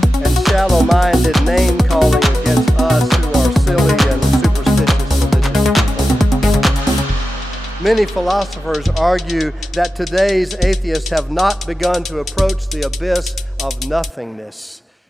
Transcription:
<<
  \new Staff \with { instrumentName = "Synth pluck" } { \clef bass \time 4/4 \key cis \phrygian \tempo 4 = 136 b16 cis'16 fis'16 fis'16 fis16 b'16 b16 a16 fis'16 b16 fis'16 b16 b16 b16 b16 b16 | b16 cis'16 fis'16 fis'16 fis16 b'16 b16 a16 fis'16 b16 fis'16 b16 b16 b16 b16 b16 | cis16 cis16 gis16 gis16 gis,16 cis'16 cis16 b,16 gis16 cis16 gis16 cis16 cis16 cis16 cis16 cis16 | cis16 cis16 gis16 gis16 gis,16 cis'16 cis16 b,16 gis16 cis16 gis16 cis16 cis16 cis16 cis16 cis16 |
r1 | r1 | r1 | r1 | }
  \new Staff \with { instrumentName = "Analog synth bass" } { \clef bass \time 4/4 \key cis \phrygian r8 b,,8 r8 b,,8 r8 b,,8 r8 b,,8 | r8 b,,8 r8 b,,8 r8 b,,8 r8 b,,8 | r8 cis,8 r8 cis,8 r8 cis,8 r8 cis,8 | r8 cis,8 r8 cis,8 r8 gis,,8 r8 cis,8 |
fis,,1 | fis,,1 | fis,,1 | fis,,1 | }
  \new DrumStaff \with { instrumentName = "Drums" } \drummode { \time 4/4 <hh bd>16 hh16 hho16 hh16 <hc hh bd>16 hh16 hho16 <cgho hh>16 <hh bd>16 hh16 <cgho hho>16 hh16 <hc hh bd>16 hh16 hho16 hh16 | <hh bd>16 <hc hh>16 hho16 hh16 <hc hh bd>16 hh16 hho16 <cgho hh>16 <hh bd>16 <cgho hh>16 hho16 hh16 <hc hh bd>16 hh16 <cgho hho>16 hh16 | <hh bd>16 hh16 hho16 hh16 <hc hh bd>16 hh16 hho16 <cgho hh>16 <hh bd>16 hh16 <cgho hho>16 hh16 <hc hh bd>16 hh16 hho16 hh16 | <hh bd>16 <hc hh>16 hho16 hh16 <hc hh bd>16 hh16 hho16 <cgho hh>16 <hh bd>16 <cgho hh>16 hho16 hh16 <hc hh bd>16 hh16 <cgho hho>16 hh16 |
<cymc hh>16 hh8 hh16 hh16 hh8 hh16 hh16 hh8 hh16 hh16 hh8 hh16 | hh16 hh8 hh16 hh16 hh8 hh16 hh16 hh8 hh16 hh16 hh8 hh16 | hh16 hh8 hh16 hh16 hh8 hh16 hh16 hh8 hh16 hh16 hh8 hh16 | hh16 hh8 hh16 hh16 hh8 hh16 hh16 hh8 hh16 hh16 hh8 hh16 | }
>>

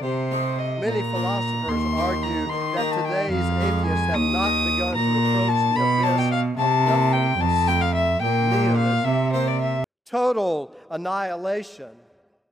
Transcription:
<<
  \new Staff \with { instrumentName = "Violin" } { \time 6/8 \key ees \lydian \tempo 4. = 74 c''4 ees''8 bes''4. | c'''4 bes''8 c'''8 bes''16 a''16 g''8 | f''4 aes''8 ees'''4. | \key c \mixolydian bes''4 a''8 b''8 a''16 g''16 f''8 |
a''4 g''8 a''8 g''16 f''16 e''8 | g''4 f''8 e''8 c''16 d''16 e''8 | }
  \new Staff \with { instrumentName = "Harpsichord" } { \time 6/8 \key ees \lydian r8 <a c' ees'>4 r8 <bes d' f'>4 | r8 <bes ees' g'>4. <bes ees' g'>4 | r8 <aes d' aes'>4 r8 <ees' bes'>4 | \key c \mixolydian r8 <d' bes'>4 r8 <d' f'>4 |
r8 <bes c' e'>4 r8 <a c' f'>4 | r8 <bes d' g'>4 r8 <bes c' g'>4 | }
  \new Staff \with { instrumentName = "Harpsichord" } { \clef bass \time 6/8 \key ees \lydian c4. bes,4. | ees,4. ees4. | f,4. ees,4. | \key c \mixolydian bes,4. b,4. |
c4. f,4. | bes,4. c4. | }
  \new Staff \with { instrumentName = "Cello" } { \clef bass \time 6/8 \key ees \lydian c4. bes,4. | ees,4. ees4. | f,4. ees,4. | \key c \mixolydian bes,4. b,4. |
c4. f,4. | bes,4. c4. | }
>>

